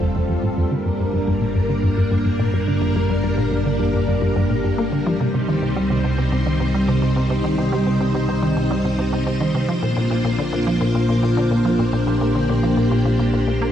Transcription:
Already playing: analog synth bass F1, string machine G3 C4 F4 A4
0.01 synth arpeggio sound F2
0.15 synth arpeggio sound F2
0.29 synth arpeggio sound F2
0.43 synth arpeggio sound A2
0.58 synth arpeggio sound F2
0.71 analog synth bass G1, synth arpeggio sound D3, string machine A#3 D4 A#4
0.86 synth arpeggio sound G2
1.00 synth arpeggio sound G2
1.13 synth arpeggio sound G2
1.27 synth arpeggio sound G2
1.42 synth arpeggio sound A#2
1.55 synth arpeggio sound G2
1.69 synth arpeggio sound D3
1.84 synth arpeggio sound G2
1.98 synth arpeggio sound G2
2.12 synth arpeggio sound G2
2.26 synth arpeggio sound G2
2.40 synth arpeggio sound A#2
2.54 synth arpeggio sound G2
2.68 synth arpeggio sound D3
2.82 synth arpeggio sound G2
2.96 synth arpeggio sound G2
3.10 synth arpeggio sound G2
3.24 synth arpeggio sound G2
3.38 synth arpeggio sound A#2
3.52 synth arpeggio sound G2
3.66 synth arpeggio sound D3
3.80 synth arpeggio sound G2
3.94 synth arpeggio sound G2
4.08 synth arpeggio sound G2
4.22 synth arpeggio sound G2
4.36 synth arpeggio sound G2
4.50 synth arpeggio sound A#2
4.64 synth arpeggio sound G2
4.78 synth arpeggio sound A#3
4.92 synth arpeggio sound D3
5.06 synth arpeggio sound F3
5.20 analog synth bass C2, synth arpeggio sound C3, string machine C4 D#4 C5
5.34 synth arpeggio sound C3
5.48 synth arpeggio sound D#3
5.63 synth arpeggio sound C3
5.76 synth arpeggio sound G3
5.90 synth arpeggio sound C3
6.04 synth arpeggio sound C3
6.18 synth arpeggio sound C3
6.32 synth arpeggio sound C3
6.46 synth arpeggio sound D#3
6.60 synth arpeggio sound C3
6.74 synth arpeggio sound G3
6.88 synth arpeggio sound C3
7.02 synth arpeggio sound C3
7.16 synth arpeggio sound C3
7.30 synth arpeggio sound C3
7.44 synth arpeggio sound D#3
7.58 synth arpeggio sound C3
7.72 synth arpeggio sound G3
7.87 synth arpeggio sound C3
8.01 synth arpeggio sound C3
8.15 synth arpeggio sound C3
8.29 synth arpeggio sound C3
8.43 synth arpeggio sound D#3
8.57 synth arpeggio sound C3
8.71 synth arpeggio sound G3
8.85 synth arpeggio sound C3
8.99 synth arpeggio sound C3
9.13 synth arpeggio sound C3
9.27 synth arpeggio sound C3
9.41 synth arpeggio sound D#3
9.55 synth arpeggio sound C3
9.69 analog synth bass A#1, synth arpeggio sound F3, string machine A#3 D4 F4
9.83 synth arpeggio sound A#2
9.97 synth arpeggio sound A#2
10.11 synth arpeggio sound A#2
10.25 synth arpeggio sound A#2
10.39 synth arpeggio sound D3
10.53 synth arpeggio sound A#2
10.67 synth arpeggio sound F3
10.81 synth arpeggio sound A#2
10.95 synth arpeggio sound A#2
11.09 synth arpeggio sound A#2
11.23 synth arpeggio sound A#2
11.37 synth arpeggio sound D3
11.51 synth arpeggio sound A#2
11.65 synth arpeggio sound F3
11.79 synth arpeggio sound A#2
11.93 synth arpeggio sound A#2, string machine G4
12.07 synth arpeggio sound A#2
12.21 synth arpeggio sound A#2
12.35 synth arpeggio sound D3
12.49 synth arpeggio sound A#2
12.63 synth arpeggio sound F3
12.77 synth arpeggio sound A#2
12.91 synth arpeggio sound A#2
13.05 synth arpeggio sound A#2
13.20 synth arpeggio sound A#2
13.34 synth arpeggio sound A#2
13.47 synth arpeggio sound A#2
13.62 synth arpeggio sound A#3

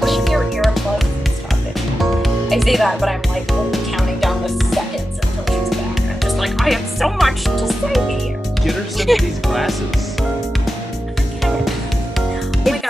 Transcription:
Already playing: fm electric piano A#2 A#4 C#5
0.00 fingered electric bass G#1, fm electric piano A#2 F4 A#4 C#5, open hi-hat
0.26 fingered electric bass A#1, fm electric piano F4 A#4 C#5, kick, closed hi-hat
0.52 fingered electric bass A#1, closed hi-hat
0.64 kick
0.76 fingered electric bass A#1, snare, closed hi-hat, tambourine
1.01 fingered electric bass C#2, kick, closed hi-hat
1.26 kick, closed hi-hat
1.51 fingered electric bass A#1, kick, closed hi-hat
1.75 fingered electric bass A#1, snare
1.88 high tom
2.00 fingered electric bass G#1, fm electric piano F4 A#4 C#5, mid tom
2.12 floor tom
2.25 fingered electric bass A#1, fm electric piano A#2 A#3 F4 G#4 C#5, kick, crash
2.50 fingered electric bass A#1, closed hi-hat
2.62 kick
2.74 snare, closed hi-hat
2.99 fingered electric bass A#1, closed hi-hat
3.24 fingered electric bass A#1, kick, closed hi-hat
3.48 fingered electric bass A#1, fm electric piano A#3 F4 G#4 C#5, kick, closed hi-hat
3.73 fingered electric bass A#1, snare, closed hi-hat
3.99 fingered electric bass A#1, kick, closed hi-hat
4.23 fingered electric bass F#1, fm electric piano A#3 F4 F#4 C#5, kick, closed hi-hat
4.48 fingered electric bass F#1, closed hi-hat
4.61 kick
4.72 snare, closed hi-hat
4.98 fingered electric bass F#1, closed hi-hat
5.22 fingered electric bass F#1, kick, closed hi-hat
5.47 fingered electric bass F#1, fm electric piano A#3 F4 F#4 C#5, kick, closed hi-hat
5.72 fingered electric bass F#1, snare, closed hi-hat
5.97 fingered electric bass F#1, kick, closed hi-hat
6.21 fingered electric bass G1, fm electric piano G2 A#3 F4 G4 D#5, kick, closed hi-hat
6.46 fingered electric bass G1, closed hi-hat
6.59 kick
6.71 snare, closed hi-hat
6.96 fingered electric bass G1, closed hi-hat
7.20 fingered electric bass G1, kick, closed hi-hat
7.45 fingered electric bass G1, fm electric piano A#3 F4 G4 D#5, kick, closed hi-hat
7.70 fingered electric bass G1, snare, closed hi-hat
7.95 fingered electric bass G#1, fm electric piano G#2 C#4 F#4 G#4 D#5, kick, closed hi-hat
8.20 closed hi-hat
8.44 fingered electric bass G#1, closed hi-hat
8.57 kick
8.69 snare, closed hi-hat
8.94 fingered electric bass G#1, closed hi-hat
9.19 fingered electric bass G#1, kick, closed hi-hat
9.43 fingered electric bass G#1, fm electric piano C#4 F#4 G#4 D5, kick, closed hi-hat
9.51 fm electric piano D#5
9.69 fingered electric bass G#1, snare, closed hi-hat
9.93 fingered electric bass G#1, kick, closed hi-hat
10.18 fingered electric bass A#1, fm electric piano A#2 C#4 G#4 A#4 E5, kick, closed hi-hat
10.25 fm electric piano F5
10.43 fingered electric bass A#1, closed hi-hat
10.55 kick
10.67 snare, closed hi-hat
10.93 fingered electric bass A#1, closed hi-hat
11.17 fingered electric bass A#1, kick, closed hi-hat
11.42 fingered electric bass A#1, fm electric piano C#4 G#4 A#4 F5, kick, closed hi-hat
11.67 fingered electric bass A#1, snare, closed hi-hat
11.92 fingered electric bass A#1, kick, closed hi-hat
12.16 fingered electric bass F#1, fm electric piano C#4 F#4 A#4 F5, kick, closed hi-hat
12.41 fingered electric bass F#1, closed hi-hat
12.54 kick
12.66 snare, closed hi-hat

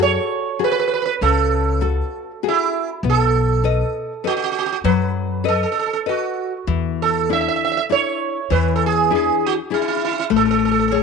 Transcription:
Already playing: upright bass F#2
0.00 nylon-string guitar F#4 G#4 A4, sitar C#5
0.59 nylon-string guitar F#4 G#4 A4
0.64 sitar B4
0.72 sitar B4
0.80 sitar B4
0.88 sitar B4
0.94 sitar B4
1.02 sitar B4
1.21 upright bass C#2, nylon-string guitar C#3, sitar A4
1.81 nylon-string guitar F#4 A4
2.43 nylon-string guitar F#4 G#4 A4
2.48 sitar E4
3.03 upright bass B1, nylon-string guitar B3
3.10 sitar A4
3.64 nylon-string guitar A4 B4 D#5
4.24 sitar F#4, nylon-string guitar A4 B4 D#5
4.37 sitar F#4
4.44 sitar F#4
4.52 sitar F#4
4.59 sitar F#4
4.66 sitar F#4
4.72 sitar F#4
4.84 upright bass F#2, nylon-string guitar F#3, sitar B4
5.44 nylon-string guitar A4 B4 D#5
5.48 sitar A4
5.55 sitar A4
5.63 sitar A4
5.72 sitar A4
5.79 sitar A4
5.86 sitar A4
5.93 sitar A4
6.06 sitar F#4, nylon-string guitar A4 B4 D#5
6.67 upright bass E2, nylon-string guitar E3
7.02 sitar A4
7.29 nylon-string guitar D4 E4 A4, sitar E5
7.41 sitar E5
7.48 sitar E5
7.56 sitar E5
7.65 sitar E5
7.72 sitar E5
7.77 sitar E5
7.89 nylon-string guitar D4 E4 A4, sitar C#5
8.50 upright bass E2, nylon-string guitar E3, sitar B4
8.76 sitar A4
8.86 sitar G#4
9.10 nylon-string guitar D4 E4 G#4
9.15 sitar G#4
9.46 sitar F#4
9.70 nylon-string guitar D4 E4 G#4, sitar E4
9.82 sitar E4
9.88 sitar E4
9.97 sitar E4
10.05 sitar E4
10.11 sitar E4
10.19 sitar E4
10.30 upright bass A1, nylon-string guitar A3
10.36 sitar A4
10.45 sitar A4
10.51 sitar A4
10.59 sitar A4
10.65 sitar A4
10.71 sitar A4
10.79 sitar A4
10.88 nylon-string guitar G#4 A4, sitar A4
10.92 sitar A4, nylon-string guitar C#5

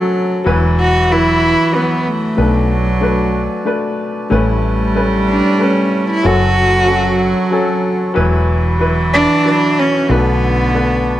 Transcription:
Already playing: upright piano F#1 F#2 F#3 C#4 A4, cello F#3, harmonium F#4 A4 C#5 A5
0.44 fretless electric bass E1, upright piano E2 F#3 E4 B4, cello E3, harmonium B4 E5 B5
0.80 cello F#4
1.10 upright piano F#3 E4 B4, cello E4
1.72 upright piano F#3 E4 B4, cello B3
2.07 cello A3
2.37 upright piano B1 B2 A3 D4 B4, fretless electric bass B1, cello F#3, harmonium D5 A5
3.01 upright piano A3 D4 B4
3.65 upright piano A3 D4 B4
4.30 upright piano A1 A2 A3 C#4 B4, fretless electric bass A1, cello G3, harmonium E4 C#5 A5
4.95 upright piano A3 C#4 B4
5.29 cello D4
5.59 upright piano A3 C#4 B4, cello C#4
6.10 cello E4
6.23 upright piano F#1 F#2 F#3 C#4 A4, fretless electric bass F#1, cello F#3 F#4, harmonium F#4 A4
6.86 upright piano F#3 C#4 A4
7.51 upright piano F#3 C#4 A4
8.14 fretless electric bass E1, upright piano E2 F#3 E4 B4, cello E3, harmonium B4 E5 B5
8.80 upright piano F#3 E4 B4
9.13 cello D4
9.45 upright piano F#3 E4 B4
9.79 cello C#4
10.08 fretless electric bass B1, upright piano B1 B2 A3 D4 B4, cello D3 B3, harmonium D5 A5
10.74 upright piano A3 D4 B4

